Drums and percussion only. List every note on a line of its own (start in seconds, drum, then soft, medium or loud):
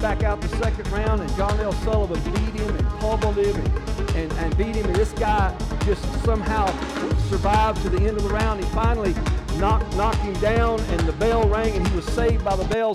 0.09 cross-stick medium
0.09 closed hi-hat medium
0.20 kick loud
0.20 closed hi-hat medium
0.31 cross-stick soft
0.31 closed hi-hat soft
0.42 open hi-hat loud
0.53 cross-stick medium
0.53 closed hi-hat soft
0.63 kick loud
0.63 clap loud
0.63 closed hi-hat medium
0.74 closed hi-hat medium
0.85 cross-stick soft
0.85 open hi-hat loud
0.96 closed hi-hat medium
1.07 kick loud
1.07 cross-stick medium
1.07 closed hi-hat medium
1.17 closed hi-hat medium
1.28 open hi-hat loud
1.39 cross-stick soft
1.39 closed hi-hat medium
1.50 kick loud
1.50 clap loud
1.50 closed hi-hat medium
1.61 cross-stick medium
1.61 closed hi-hat medium
1.71 open hi-hat loud
1.82 closed hi-hat medium
1.93 kick loud
1.93 cross-stick soft
1.93 closed hi-hat medium
2.04 closed hi-hat medium
2.15 cross-stick medium
2.15 open hi-hat loud
2.25 closed hi-hat medium
2.36 kick loud
2.36 clap loud
2.36 closed hi-hat medium
2.47 cross-stick soft
2.47 closed hi-hat medium
2.58 open hi-hat loud
2.69 cross-stick medium
2.69 closed hi-hat medium
2.79 kick loud
2.79 closed hi-hat medium
2.90 closed hi-hat medium
3.01 cross-stick soft
3.01 open hi-hat loud
3.12 closed hi-hat medium
3.22 kick loud
3.22 cross-stick medium
3.22 clap loud
3.22 closed hi-hat medium
3.33 closed hi-hat medium
3.44 open hi-hat loud
3.55 cross-stick soft
3.55 closed hi-hat medium
3.66 kick loud
3.66 closed hi-hat medium
3.76 cross-stick medium
3.76 closed hi-hat medium
3.87 open hi-hat loud
3.98 closed hi-hat medium
4.09 kick loud
4.09 cross-stick soft
4.09 clap loud
4.09 closed hi-hat medium
4.20 closed hi-hat medium
4.30 cross-stick medium
4.30 open hi-hat loud
4.41 closed hi-hat medium
4.52 kick loud
4.52 closed hi-hat medium
4.63 cross-stick soft
4.63 closed hi-hat medium
4.74 open hi-hat loud
4.84 cross-stick medium
4.84 closed hi-hat medium
4.95 kick loud
4.95 clap loud
4.95 closed hi-hat medium
5.06 closed hi-hat medium
5.17 cross-stick soft
5.17 open hi-hat loud
5.27 closed hi-hat medium
5.38 kick loud
5.38 cross-stick medium
5.38 closed hi-hat medium
5.49 closed hi-hat medium
5.60 open hi-hat loud
5.71 cross-stick soft
5.71 closed hi-hat medium
5.81 kick loud
5.81 clap loud
5.81 closed hi-hat medium
5.92 cross-stick medium
5.92 closed hi-hat medium
6.03 open hi-hat loud
6.14 closed hi-hat medium
6.25 kick loud
6.25 cross-stick soft
6.25 closed hi-hat medium
6.35 closed hi-hat medium
6.46 cross-stick medium
6.46 open hi-hat loud
6.57 closed hi-hat medium
6.68 snare medium
6.68 clap loud
6.68 closed hi-hat medium
6.79 snare medium
6.79 closed hi-hat medium
6.89 open hi-hat loud
6.97 snare loud
6.97 closed hi-hat medium
7.11 kick loud
7.11 cross-stick soft
7.11 closed hi-hat medium
7.11 crash loud
7.22 closed hi-hat medium
7.33 open hi-hat loud
7.43 closed hi-hat medium
7.54 kick loud
7.54 cross-stick medium
7.54 clap loud
7.54 closed hi-hat medium
7.65 closed hi-hat medium
7.76 open hi-hat loud
7.87 cross-stick soft
7.87 closed hi-hat medium
7.97 kick loud
7.97 closed hi-hat medium
8.08 closed hi-hat medium
8.19 open hi-hat loud
8.30 cross-stick medium
8.30 closed hi-hat medium
8.40 kick loud
8.40 clap loud
8.40 closed hi-hat medium
8.51 closed hi-hat medium
8.62 cross-stick soft
8.62 open hi-hat loud
8.73 closed hi-hat medium
8.84 kick loud
8.84 closed hi-hat medium
8.94 closed hi-hat medium
9.05 cross-stick medium
9.05 open hi-hat loud
9.16 closed hi-hat medium
9.27 kick loud
9.27 clap loud
9.27 closed hi-hat medium
9.38 cross-stick soft
9.38 closed hi-hat medium
9.48 open hi-hat loud
9.59 closed hi-hat medium
9.70 kick loud
9.70 closed hi-hat medium
9.81 cross-stick medium
9.81 closed hi-hat medium
9.92 open hi-hat loud
10.02 closed hi-hat medium
10.13 kick loud
10.13 cross-stick soft
10.13 clap loud
10.13 closed hi-hat medium
10.24 closed hi-hat medium
10.35 open hi-hat loud
10.46 closed hi-hat medium
10.56 kick loud
10.56 cross-stick medium
10.56 closed hi-hat medium
10.67 closed hi-hat medium
10.78 open hi-hat loud
10.89 cross-stick soft
10.89 closed hi-hat medium
10.99 kick loud
10.99 clap loud
10.99 closed hi-hat medium
11.10 closed hi-hat medium
11.21 open hi-hat loud
11.32 cross-stick medium
11.32 closed hi-hat medium
11.43 kick loud
11.43 closed hi-hat medium
11.53 closed hi-hat medium
11.64 cross-stick soft
11.64 open hi-hat loud
11.75 closed hi-hat medium
11.86 kick loud
11.86 clap loud
11.86 closed hi-hat medium
11.97 closed hi-hat medium
12.07 cross-stick medium
12.07 open hi-hat loud
12.18 closed hi-hat medium
12.29 kick loud
12.29 closed hi-hat medium
12.40 cross-stick soft
12.40 closed hi-hat medium
12.51 open hi-hat loud
12.61 closed hi-hat medium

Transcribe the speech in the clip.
back out the second round, and John L. Sullivan beat him and pummeled him and, and, and beat him. And this guy just somehow survived to the end of the round. He finally knocked, knocked him down, and the bell rang, and he was saved by the bell,